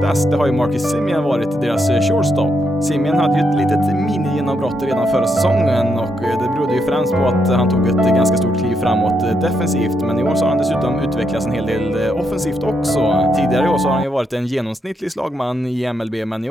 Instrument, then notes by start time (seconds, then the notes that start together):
harp
Already playing: G2 G3 B3 D4 A4 B4
0.15 D3
0.39 G3
0.61 B3
0.83 D4 D5
1.07 B3
1.31 G3
1.54 D3
1.75 G2 E5
1.99 G3
2.21 D3
2.44 B3
2.66 D4
2.89 B3
3.12 G3 F#5
3.33 D3 G5
3.56 G2 F#5
3.79 G3
4.02 A3
4.25 C#4
4.46 A4
4.69 C#4
4.91 A3 E5
5.13 G3 D5
5.36 G2 E5
5.56 A3
5.80 G3
6.01 C#4
6.23 A4
6.47 C#4
6.68 A3 B4
6.92 G3
7.12 F#2 C5
7.33 F#3
7.55 A3
7.77 D4
7.98 A4 E5
8.19 D4
8.41 A3
8.63 F#3
8.84 F#2 F#5
9.06 A3
9.31 F#3
9.54 D4
9.78 A4
10.01 D4 D5
10.25 A3 E5
10.49 F#3
10.73 D2 D5
10.99 D3
11.21 G3
11.45 D4
11.69 B4
11.93 D4
12.17 G3
12.40 D3
12.63 D2
12.86 A2 E5
13.10 F#3 F#5
13.35 D4 G5
13.59 A4 A5
13.84 D4 G5